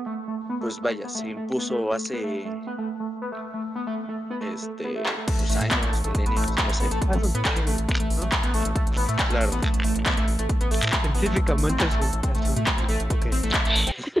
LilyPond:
<<
  \new Staff \with { instrumentName = "Analog synth lead" } { \time 4/4 \key c \major \tempo 4 = 138 a16 r16 a16 r16 b16 a16 r16 a16 r16 b16 a16 r16 a16 r16 b16 a16 | r16 a16 r16 b16 a16 r16 a16 r16 b16 a16 r16 a16 r16 b16 a16 r16 | a16 r16 b16 a16 r16 a16 r16 b16 a16 r16 a16 r16 b16 a16 r16 a16 | a16 r16 a16 r16 b16 a16 r16 a16 r16 b16 a16 r16 a16 r16 b16 a16 |
r16 a16 r16 b16 a16 r16 a16 r16 b16 a16 r16 a16 r16 b16 a16 r16 | a16 r16 b16 a16 r16 a16 r16 b16 a16 r16 a16 r16 b16 a16 r16 a16 | r16 b16 a16 r16 a16 r16 b16 a16 r16 a16 r16 c'16 a16 a16 a'16 r16 | c'16 a16 r16 a16 r16 c'16 a16 r16 a16 r16 c'16 a16 r16 a16 r16 c'16 | }
  \new Staff \with { instrumentName = "Analog synth bass" } { \clef bass \time 4/4 \key c \major r1 | r1 | r1 | r16 a,,16 a,,16 a,16 r16 a,,16 a,,16 a,,16 r16 a,,16 a,,16 a,,16 r16 a,,16 a,,16 a,,16 |
r16 a,,16 a,,16 a,16 r16 a,,16 a,,16 a,,16 r16 a,,16 a,,16 a,,16 r16 a,,16 a,,16 a,,16 | r16 a,,16 a,,16 a,16 r16 a,,16 a,,16 a,,16 r16 a,,16 a,,16 a,,16 r16 a,,16 a,,16 a,,16 | r16 a,,16 a,,16 a,16 r16 a,,16 a,,16 a,,16 r16 a,,16 a,,16 a,,16 r16 a,,16 a,,16 a,,16 | r16 a,,16 a,,16 a,16 r16 a,,16 a,,16 a,,16 r16 a,,16 a,,16 a,,16 r16 a,,16 a,,16 a,,16 | }
  \new DrumStaff \with { instrumentName = "Drums" } \drummode { \time 4/4 r4 r4 r4 r4 | r4 r4 r4 r4 | r4 r4 r4 r8 hc8 | <cymc hh bd>16 hh16 hho16 hh16 <hc hh bd>16 hh16 hho16 hh16 <hh bd>16 hh16 hho16 hh16 <hc hh bd>16 hh16 hho16 hh16 |
<hh bd>16 hh16 hho16 hh16 <hc hh bd>16 hh16 hho16 hh16 <hh bd>16 hh16 hho16 hh16 <hc hh bd>16 hh16 hho16 hh16 | <hh bd>16 hh16 hho16 hh16 <hc hh bd>16 hh16 hho16 hh16 <hh bd>16 hh16 hho16 hh16 <hc hh bd>16 hh16 hho16 hh16 | <hh bd>16 hh16 hho16 hh16 <hc hh bd>16 hh16 hho16 hh16 <hh bd>16 hh16 hho16 hh16 <hc hh bd>16 hh16 hho16 hh16 | <hh bd>16 hh16 hho16 hh16 <hc hh bd>16 hh16 hho16 hh16 <hh bd>16 hh16 hho16 hh16 <hc hh bd>16 hh16 hho16 hh16 | }
>>